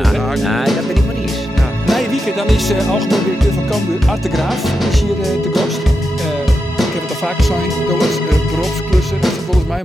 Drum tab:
HH |x-x-x-x-x-x-x-x-|x-x-x-x-x-x-----|x-x-x-xxx-x-x-x-|x-x-x-xxx-x-xxx-|
SD |----oo------o---|----o-------oooo|----oo------o---|----o-------o---|
BD |o-----o---o-----|o-----o---o-----|o-----o---o-----|o-----o---o---o-|